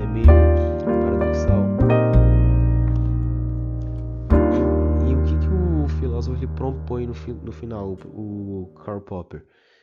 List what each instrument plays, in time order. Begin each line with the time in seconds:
Already playing: upright bass A#1, grand piano G3 A#3 C4 D#4 F4 G4 A#4 D5 D#5 F5
0.24 upright bass D#2
0.28 grand piano F4 G4 D5
0.86 grand piano G3 A#3 F4
1.21 grand piano D5
1.48 upright bass G2
1.78 upright bass A#2, grand piano C4 D#4 G4
1.89 grand piano G4 A#4 D#5
2.13 upright bass A#1
4.30 grand piano D#2 D#3 G3 D4 F4, upright bass D#2